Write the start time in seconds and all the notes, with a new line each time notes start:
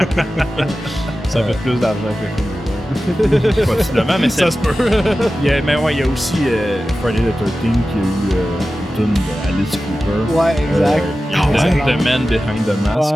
Already playing: C#4
0.09 A1 A2 E3 A3, kick, open hi-hat
0.40 A1, kick, open hi-hat
0.67 A1 A2 E3 A3, snare, open hi-hat
0.96 kick, open hi-hat
1.23 A1 A2 E3, kick, open hi-hat
1.27 A3
1.50 A1 A3, kick, open hi-hat
1.55 E3
1.81 A1, snare, open hi-hat
2.07 A1 E3 A3, open hi-hat
2.35 E1 E2 B2, kick, open hi-hat
2.39 E3
2.66 E1, kick, snare, open hi-hat
2.92 E1 E2 B2 E3, snare, open hi-hat
3.23 E1, kick, open hi-hat
3.50 E1 E2 B2 E3, kick, open hi-hat
3.78 E1 B2 E3, kick, open hi-hat
4.08 B1, snare, open hi-hat
4.34 E1 B2 E3, open hi-hat
4.61 E1 E2 B2 E3, kick, crash
4.90 E1 B2 E3, kick
5.19 E1 E2 B2 E3, snare, open hi-hat
5.48 E1 B2 E3, kick
5.76 E1, open hi-hat
6.04 E1 B2 E3, kick
6.33 E1 E2 B2 E3, snare, open hi-hat
6.62 E2
6.88 E1 E2 B2 E3, kick, open hi-hat
7.17 E1 B2 E3, kick
7.44 E1 E2 B2 E3, snare, open hi-hat
7.74 E1 B2 E3, kick
8.03 B1, open hi-hat
8.30 E1 E3, kick
8.34 B2
8.59 E1 E2 B2 E3, snare, open hi-hat
8.88 E1
9.15 D2 D3 A3 D4, kick, crash
9.43 D2 D4, kick
9.47 A3
9.71 D2 D3 A3 D4, snare, open hi-hat
10.01 D2 A3 D4, kick
10.28 D2, open hi-hat
10.57 D2 A3 D4, kick
10.85 D2 D3 A3 D4, snare, open hi-hat
11.15 D3
11.42 D2 D3 A3 D4, kick, open hi-hat
11.70 D2 A3 D4, kick
11.98 D2 D3 A3 D4, snare, open hi-hat
12.26 D2 A3 D4, kick
12.56 A2, open hi-hat
12.84 D2 A3 D4, kick